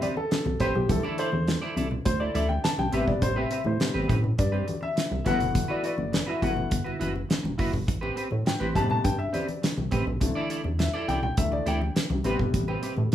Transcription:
0.01 C4 G4 B4 D5, closed hi-hat, high conga
0.16 A4, muted clean electric guitar stroke, high conga
0.30 muted clean electric guitar stroke, snare, closed hi-hat, muted conga
0.45 C2, muted clean electric guitar stroke, muted conga, high conga
0.60 A1 C4 G4 B4 C5, kick, closed hi-hat
0.74 B1 G4, muted clean electric guitar stroke, low conga
0.89 C2 D3 E3 A3 A4, muted clean electric guitar stroke, kick, closed hi-hat, muted conga
1.03 E4 A4 D5, muted conga
1.18 E4 A4 C5 D5, closed hi-hat
1.32 E2, muted clean electric guitar stroke, high conga
1.47 muted clean electric guitar stroke, snare, closed hi-hat, muted conga
1.62 E4 A4 D5
1.76 C2 E4 A4 D5, closed hi-hat, high conga
1.91 low conga
2.05 D2 C5, muted clean electric guitar stroke, kick, closed hi-hat
2.20 E4 A4 D5, muted conga
2.34 D2 E4 A4 D5 E5, closed hi-hat, high conga
2.49 G5, high conga
2.64 A5, muted clean electric guitar stroke, snare, closed hi-hat, muted conga
2.78 C2 G5, muted clean electric guitar stroke, muted conga, high conga
2.92 A1 C3 G3 B3 C4 G4 B4 E5, closed hi-hat
3.07 G1 D5, muted clean electric guitar stroke, kick, low conga
3.21 A1 C5, muted clean electric guitar stroke, kick, closed hi-hat
3.36 C4 G4 B4 E5
3.51 C4 G4 B4 E5, closed hi-hat
3.65 A2 C5, muted clean electric guitar stroke, high conga
3.80 C3 G3 B3, muted clean electric guitar stroke, snare, closed hi-hat
3.94 A1 C4 G4 B4, muted conga
4.08 A2 C4 G4 B4, kick, closed hi-hat, high conga
4.23 muted clean electric guitar stroke, low conga
4.38 G2 D5, muted clean electric guitar stroke, kick, closed hi-hat
4.52 C4 G4 B4, muted conga
4.66 muted clean electric guitar stroke, closed hi-hat, high conga
4.81 E5, muted clean electric guitar stroke, high conga
4.95 muted clean electric guitar stroke, snare, closed hi-hat, muted conga
5.10 C2, muted clean electric guitar stroke, high conga
5.25 G1 E3 F#3 A3 B3 E4 F#4 B4 F#5, kick, closed hi-hat
5.39 F#1, muted clean electric guitar stroke, closed hi-hat, low conga
5.54 G1, muted clean electric guitar stroke, kick, closed hi-hat
5.68 E4 F#4 B4 D5
5.83 E4 F#4 B4 D5, closed hi-hat
5.97 F#1, muted clean electric guitar stroke, high conga
6.12 muted clean electric guitar stroke, snare, closed hi-hat, muted conga
6.26 E4 F#4 B4 E5, muted conga
6.41 G1 E3 F#3 A3 B3 E4 F#4 B4 F#5, kick, closed hi-hat, high conga
6.56 muted clean electric guitar stroke, low conga
6.70 G1, muted clean electric guitar stroke, kick, closed hi-hat
6.84 E4 F#4 B4, muted conga
6.99 F#1 E4 F#4 B4, closed hi-hat, high conga
7.14 muted clean electric guitar stroke, high conga
7.29 muted clean electric guitar stroke, snare, closed hi-hat, muted conga
7.43 E1, muted clean electric guitar stroke, muted conga, high conga
7.58 F#1 E4 F#4 B4, kick, open hi-hat
7.73 G1, muted clean electric guitar stroke, kick, low conga
7.87 A1, muted clean electric guitar stroke, kick, closed hi-hat
8.01 C4 G4 B4, muted conga
8.16 C4 G4 B4, closed hi-hat
8.31 A2, muted clean electric guitar stroke, high conga
8.46 G5, muted clean electric guitar stroke, snare, closed hi-hat
8.60 A1 C4 G4 B4, muted conga
8.75 A2 C3 G3 B3 C4 G4 B4 A5, kick, closed hi-hat, high conga
8.90 A5, muted clean electric guitar stroke, low conga
9.04 G2 G5, kick, closed hi-hat, muted conga
9.18 E5, muted clean electric guitar stroke, muted conga
9.33 C4 G4 B4 D5, closed hi-hat, high conga
9.48 muted clean electric guitar stroke, closed hi-hat, high conga
9.62 muted clean electric guitar stroke, snare, closed hi-hat, muted conga
9.77 C2, muted clean electric guitar stroke, high conga
9.91 A1 C4 G4 B4, kick, closed hi-hat
10.06 B1, muted clean electric guitar stroke, low conga
10.20 C2 D3 E3 A3, muted clean electric guitar stroke, kick, closed hi-hat, muted conga
10.35 E4 A4 D5
10.50 E4 A4 D5, closed hi-hat
10.64 E2, muted clean electric guitar stroke, high conga
10.79 E5, muted clean electric guitar stroke, snare, closed hi-hat, muted conga
10.94 E4 A4 D5, muted conga
11.08 C2 E4 A4 D5 G5, closed hi-hat, high conga
11.23 G5, low conga
11.37 D2 D3 E3 A3 E5, muted clean electric guitar stroke, kick, closed hi-hat
11.52 D5, muted clean electric guitar stroke, muted conga
11.66 D2 E4 A4 D5 G5, closed hi-hat, high conga
11.81 muted clean electric guitar stroke, high conga
11.95 muted clean electric guitar stroke, snare, closed hi-hat
12.10 C2, muted clean electric guitar stroke, muted conga, high conga
12.24 A1 C3 G3 B3 C4 G4 B4, closed hi-hat
12.39 G1, muted clean electric guitar stroke, kick, low conga
12.54 A1, muted clean electric guitar stroke, kick, closed hi-hat, muted conga
12.68 C4 G4 B4, muted conga
12.82 C4 G4 B4, closed hi-hat
12.96 A2, muted clean electric guitar stroke, high conga

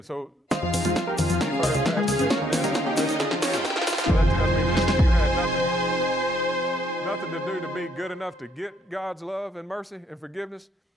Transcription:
0.51 D#3 F3 C4 D#4 F4 G#4 C5 D#5 F5, kick, snare, closed hi-hat, riser, shaker
0.62 F2 F3 F4
0.74 F2, open hi-hat, shaker
0.85 F2 G#3 F4, closed hi-hat, shaker
0.96 C4 F4, kick, snare, closed hi-hat, shaker
1.07 G4 A#4
1.18 F2 D#3 F4 F5, open hi-hat, shaker
1.30 F2 F3 F4, closed hi-hat, shaker
1.41 C#3 C#4 F4 A#4, kick, snare, closed hi-hat, shaker
1.52 C#4 G#4
1.63 C#2 F4 C5 D#5, open hi-hat, shaker
1.74 C#2 G#4, closed hi-hat, shaker
1.86 F3, kick, snare, closed hi-hat, shaker
1.97 G#3 G#4
2.08 C#2 F4 G#4 F5, open hi-hat, shaker
2.19 G#1 C#4 G#4, closed hi-hat, shaker
2.30 D#3 A#3 C#4 G4 A#4 C#5, kick, snare, closed hi-hat, shaker
2.42 D#2 D#4
2.53 D#2 D#3 F4 F5, snare, open hi-hat, shaker
2.63 D#2 G3 D#4, closed hi-hat, shaker
2.74 D#4, kick, snare, closed hi-hat, shaker
2.86 A#3 D#4 G4
2.97 D#2 C#4 D#4 D#5, snare, open hi-hat, shaker
3.09 D#2 D#4, closed hi-hat, shaker
3.20 D#3 F3 G#3 C4 D#4 F4 G#4, kick, snare, closed hi-hat, shaker
3.31 F3 F4, snare
3.42 F2 F4 G4 C#5 G5, snare, open hi-hat, shaker
3.53 F2 G#3 F4, snare, closed hi-hat, shaker
3.65 C4, kick, snare, closed hi-hat, shaker
3.70 snare
3.76 F4, snare
3.82 snare
3.87 F2 D#3 F4, snare, open hi-hat, shaker
3.93 snare
3.98 F1 F3 F4, snare, closed hi-hat, shaker
4.04 snare
4.10 F2 D#3 F3 C4 D#4 G#4 C5 G#5, kick, impact
4.77 snare
4.88 snare
4.99 kick

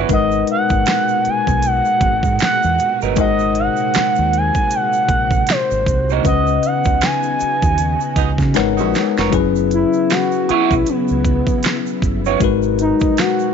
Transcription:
0.09 G#1 A#2 B2 G#3 D#4 F#4 A#4 B4 D#5, kick, closed hi-hat, shaker
0.13 F#5
0.32 shaker
0.47 F#5, closed hi-hat
0.69 G#1, kick, shaker
0.86 finger snap, snare, closed hi-hat, shaker
1.08 shaker
1.25 muted fingered electric bass stroke, closed hi-hat
1.29 G#5
1.47 B1, kick, shaker
1.62 F#5, closed hi-hat, shaker
1.85 shaker
2.01 G#1, kick, closed hi-hat
2.23 G#2, kick, shaker
2.39 finger snap, muted fingered electric bass stroke, snare, closed hi-hat, shaker
2.43 F#5
2.63 E2, shaker
2.79 closed hi-hat, shaker
3.02 G1 F#3 B3 D#4 A#4, shaker
3.16 G#1 C3 G#3 D#4 A#4 C5 D#5, kick, closed hi-hat, shaker
3.21 F#5
3.39 shaker
3.55 closed hi-hat
3.59 F#5
3.76 shaker
3.94 finger snap, muted fingered electric bass stroke, snare, closed hi-hat, shaker
4.15 D#2, shaker
4.33 closed hi-hat
4.37 G#5
4.55 kick, shaker
4.70 closed hi-hat, shaker
4.75 F#5
4.93 shaker
5.09 A#1, kick, closed hi-hat
5.31 kick, shaker
5.47 C5, finger snap, snare, closed hi-hat, shaker
5.71 G#1, shaker
5.86 C2, kick, closed hi-hat, shaker
6.10 A#3 D#4 F#4 C5, shaker
6.23 C#2 C#3 B3 C#4 D#4 F#4 B4 D#5, kick, closed hi-hat, shaker
6.27 F#5
6.47 shaker
6.63 F#5, closed hi-hat, shaker
6.84 C#2, kick, shaker
7.01 G#5, finger snap, snare, closed hi-hat, shaker
7.23 shaker
7.40 muted fingered electric bass stroke, closed hi-hat, shaker
7.62 D#2, kick, shaker
7.78 closed hi-hat, shaker
8.01 shaker
8.16 C#2 G#3 B3 D#4, kick, closed hi-hat, shaker
8.38 C#3, kick, snare, shaker
8.54 G#1 G#3 B3 D#4 A#4 B4 C#5 F#5, finger snap, snare, closed hi-hat, shaker
8.77 A#1 C#4 D#4 F#4, shaker
8.94 snare, closed hi-hat, shaker
9.17 F1 B3 F#4 A#4 C#5, snare, shaker
9.30 F#1 C#3 F#3 B3 C#4 E4 G#4, kick, closed hi-hat, shaker
9.34 B4
9.55 shaker
9.71 E4, closed hi-hat, shaker
9.93 shaker
10.10 F#4, finger snap, muted clean electric guitar stroke, snare, closed hi-hat, shaker
10.32 shaker
10.49 B3 E4 F#4 C#5, muted fingered electric bass stroke, closed hi-hat
10.71 B1, kick, shaker
10.86 B3, closed hi-hat, shaker
11.08 C#2, shaker
11.25 kick, closed hi-hat
11.47 kick, shaker
11.63 finger snap, snare, closed hi-hat, shaker
11.86 shaker
12.02 G1, kick, closed hi-hat
12.25 B3 E4 F#4 C#5, shaker
12.40 G#1 B2 F#3 G#3 D#4 F#4 A#4, kick, closed hi-hat, shaker
12.44 B4
12.63 shaker
12.79 D#4, closed hi-hat, shaker
13.00 kick, shaker
13.17 F#4, finger snap, muted clean electric guitar stroke, snare, closed hi-hat, shaker
13.39 shaker

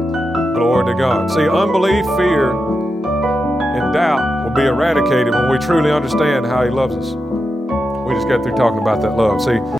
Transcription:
Already playing: E2 C#4 E4 E5 C#6 E6
0.14 F#5 F#6
0.35 E3 C#4 E4 E5 E6
0.55 D5 D6
0.73 F#2 C#5 A5 C#6
1.11 A3 E4 E5 E6
1.30 D5 D6
1.49 F#3 A3 E4 C#5 C#6
1.68 B4 B5
1.88 C#2 A4 A5
2.07 D5 D6
2.26 A3 E4 C#6
2.35 D6
2.40 C#5 A5 C#6
2.67 F#3 A3 E4
3.04 D2 D5 D6
3.22 B4 F#5 B5
3.43 B3 D4
3.60 G#5 G#6
3.80 F#3 B3 D4 F#5 D6 F#6
4.17 D2 F#5 D6 F#6
4.55 B3 D4 E5 E6
4.94 F#3 B3 D4 D5 B5 D6
5.32 D2 F#5 D6 F#6
5.71 B3 E4 E5 B5 E6
6.11 G#3 B3 E4 D5 B5 D6
6.51 D2
6.90 B3 E4
7.31 G#3 B3 E4
7.69 C#2 C#5 A5 C#6
8.10 C#4 E4 B4 B5
8.51 A3 C#4 E4 A4 E5 A5
8.82 G#5
8.90 D2 F#4 D5 F#5
9.30 B3 D4 B4 F#5 B5
9.72 E2 E3 B3 G#4 E5 G#5

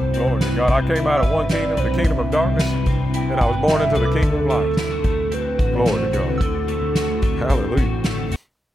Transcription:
Already playing: C2 C3 G3 C4 D4 E4 C5
0.14 C4, closed hi-hat
0.27 C2 C5
0.41 B4, snare, closed hi-hat, tambourine
0.68 C2 C4, kick, closed hi-hat
0.96 E4 E5, closed hi-hat
1.17 E6
1.23 G1 B4, kick, closed hi-hat
1.49 C4 D5, snare, closed hi-hat, tambourine
1.77 B1 B4 C5, closed hi-hat
2.04 C2 C3 E5, kick, closed hi-hat
2.32 C4, closed hi-hat
2.46 C2
2.59 B4, snare, closed hi-hat, tambourine
2.86 C2 C4, kick, closed hi-hat
3.14 E4 G5, closed hi-hat
3.41 G1 B4, kick, closed hi-hat
3.68 C4 E5, snare, closed hi-hat, tambourine
3.95 C2 A4 B4, closed hi-hat
4.05 D6
4.22 D2 D3 A3 C4 E4 F#4, kick, closed hi-hat
4.50 A3, closed hi-hat
4.63 D2
4.77 E4, snare, closed hi-hat, tambourine
4.90 F#4
5.04 D2 A3, kick, closed hi-hat
5.32 C4 B4, closed hi-hat
5.59 A1 F#4, kick, closed hi-hat
5.75 D5
5.86 A3 C5, snare, closed hi-hat, tambourine
6.13 C2 F#4, closed hi-hat
6.29 B4
6.38 D2 D3 E6, kick, closed hi-hat
6.43 A4
6.68 A3, closed hi-hat
6.82 D2
6.95 F#4, snare, closed hi-hat, tambourine
7.22 D2 A3, kick, closed hi-hat
7.50 C4, kick, closed hi-hat
7.77 A1 F#4, kick, closed hi-hat
8.04 A3, snare, closed hi-hat, tambourine
8.32 F#1 F#4, closed hi-hat

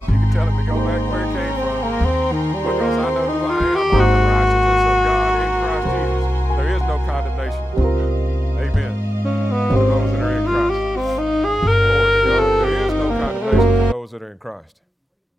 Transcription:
Already playing: A#3 C#4 G4
0.08 G#1 G#4 G5 A#5 C6
0.67 A#3 D#4
0.74 G#4
0.79 C5
1.11 D#4
1.35 C#4
1.56 C4
1.82 A#3
2.00 D#2
2.05 C4
2.32 D#3
2.54 G3
2.64 F4 A#4 C5
2.81 A#3
3.04 C4
3.28 D#4
3.50 F4
3.60 D#2
3.75 G4
3.92 G#1 A#3 D#4 F#4 G#4 A#4 C5 G#5
4.00 F#4
5.83 C2 F#4 A#4 C5
6.50 G#5
6.81 F#5
7.13 F5
7.46 D#5
7.73 G3 C4
7.77 C#2 F4 D#5 F5
7.84 A#4
8.74 G#2
9.25 C#4
9.51 B3
9.69 G#1 C#4 G4 C5
9.76 C4
9.99 C#4
10.22 D#4
10.46 F4
10.70 G4
10.96 C4
11.18 D#4
11.44 G#4
11.60 G1 A#4 G5
11.68 A#4
12.21 G3 C4
12.29 F4 A#4
12.39 A4
12.64 G4
12.89 D#4
13.10 A#3
13.23 muted upright bass stroke
13.28 G3
13.42 A3
13.52 F#1 G#3 C#4 F#4 E5 F#5 C6
13.58 A#3 A#4

